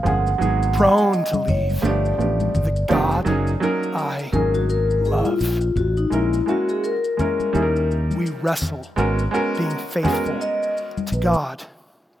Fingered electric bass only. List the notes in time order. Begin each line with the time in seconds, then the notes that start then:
0.05 G1
0.41 G#1
1.48 F#1
1.83 G1
2.19 A1
2.55 G1
2.90 F1
3.26 F#1
4.33 G#1
5.41 A#1
5.76 A1
6.12 A#1
7.55 D#2
8.98 G#1
11.12 A#1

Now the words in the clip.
Prone to leave the God I love. We wrestle being faithful to God.